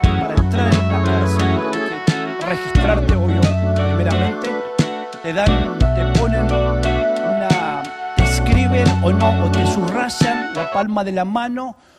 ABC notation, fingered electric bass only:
X:1
M:4/4
L:1/16
Q:"Swing 16ths" 1/4=88
K:Bdor
V:1 name="Fingered electric bass" clef=bass
F,, z F,,8 z6 | B,,,2 F,,8 z6 | B,,, z B,,,8 z6 | B,,,2 F,,8 z6 |]